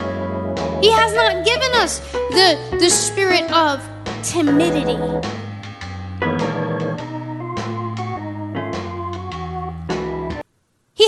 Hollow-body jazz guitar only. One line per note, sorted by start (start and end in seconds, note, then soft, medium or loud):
0.98 1.15 D#5 medium
1.17 1.55 E5 medium
1.56 1.73 D#5 medium
1.76 2.14 C#5 medium
2.15 2.32 B4 medium
2.34 2.72 A4 medium
2.72 2.90 F#4 medium
2.91 3.30 G#4 loud
3.30 3.48 E4 medium
3.49 5.20 D#4 medium
6.22 6.39 B3 medium
6.22 6.39 B4 medium
6.41 6.86 A#3 medium
6.41 6.86 A#4 medium
8.55 8.71 D#3 soft
8.55 8.72 A3 soft
8.55 8.72 C#4 medium
9.89 10.26 E3 medium
9.89 10.26 G#3 medium
9.89 10.26 D4 medium
9.89 10.26 F#4 medium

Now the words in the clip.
He has not given us the, the spirit of timidity. He